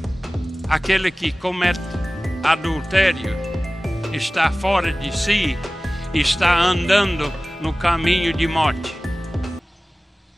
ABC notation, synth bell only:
X:1
M:4/4
L:1/8
Q:1/4=150
K:Am
V:1 name="Synth bell"
z8 | g'2 a' b'2 a'3 | c'' e'' c'' d'' e'' d''2 c'' | ^g'2 a' b'2 g'3 |
b' e'' c'' d'' e'' d''2 e'' | g'2 a' b'2 a'3 |]